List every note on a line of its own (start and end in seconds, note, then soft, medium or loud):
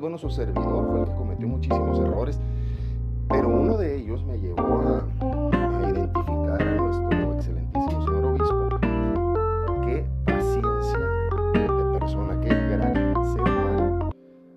0.24 0.85 A#1 medium
0.56 1.04 A3 medium
0.56 1.04 C4 soft
0.56 1.04 D4 medium
0.56 1.04 F4 medium
0.89 1.36 F1 medium
1.39 1.50 A#2 medium
1.51 2.12 D#2 medium
1.71 2.13 G3 medium
1.71 2.13 A#3 medium
1.71 2.13 C4 medium
1.71 2.13 F4 medium
2.14 2.75 A#1 medium
2.78 3.39 A#1 medium
3.30 3.72 A3 medium
3.30 3.72 C4 medium
3.30 3.72 D4 medium
3.30 3.72 F4 medium
3.41 3.90 F1 medium
3.93 3.99 F1 soft
4.06 4.53 F1 medium
4.56 4.63 F1 soft
4.56 4.99 A#3 medium
4.56 4.99 C4 medium
4.56 4.99 D#4 medium
4.56 4.99 G4 medium
4.68 4.98 A#1 medium
5.00 5.30 A1 medium
5.21 5.34 C4 medium
5.31 5.92 A#1 medium
5.31 5.51 D4 medium
5.52 5.64 G3 medium
5.52 5.64 C4 medium
5.52 5.64 D4 medium
5.52 5.85 F4 medium
5.84 5.96 G4 medium
5.95 6.25 F1 medium
5.95 6.05 F4 medium
6.15 6.21 F4 medium
6.26 6.57 D#2 medium
6.26 6.60 D4 medium
6.59 7.19 F1 medium
6.59 6.77 D#3 medium
6.59 6.78 G#3 medium
6.59 6.78 C4 medium
6.59 6.78 D#4 medium
6.79 7.12 F4 medium
7.11 7.22 F3 medium
7.11 7.22 G#3 soft
7.11 7.41 D4 medium
7.11 7.22 D4 soft
7.22 7.70 A#1 medium
7.74 7.80 A#1 soft
7.74 7.87 C#4 medium
7.86 8.47 D#2 medium
7.86 8.05 D#4 medium
8.07 8.36 G4 medium
8.40 8.50 G#4 medium
8.50 9.10 A#1 medium
8.50 8.68 G4 medium
8.71 8.76 G4 medium
8.83 9.14 G3 medium
8.83 9.14 A#3 medium
8.83 9.14 D4 medium
8.83 9.16 E4 medium
9.13 9.74 F1 medium
9.13 9.35 F4 medium
9.35 9.67 A4 loud
9.68 9.96 F4 medium
9.76 10.37 C2 medium
10.28 10.39 G3 medium
10.28 10.39 D4 medium
10.28 10.40 F4 medium
10.32 10.60 G4 medium
10.40 11.00 A#1 medium
10.64 10.94 G#4 medium
10.95 11.29 A#4 medium
11.03 11.63 F1 medium
11.31 11.36 G4 medium
11.38 11.66 G#4 medium
11.55 11.66 G3 medium
11.55 11.66 A#3 medium
11.55 11.66 D#4 medium
11.66 12.27 C2 medium
11.66 11.98 G4 medium
12.01 12.60 D#4 medium
12.30 12.90 B1 medium
12.50 12.92 A3 medium
12.50 12.92 C#4 medium
12.50 12.92 D#4 medium
12.82 12.93 B3 medium
12.94 13.54 A#1 medium
12.94 13.12 G3 soft
12.94 13.12 C4 soft
12.94 13.12 D4 medium
12.94 13.13 D4 medium
13.15 13.36 F4 medium
13.39 13.46 F#4 medium
13.46 13.87 G3 medium
13.46 13.87 C4 medium
13.46 13.88 D4 medium
13.46 13.79 G4 loud
13.58 14.12 F1 medium
13.78 14.01 F4 medium
14.01 14.09 D#4 medium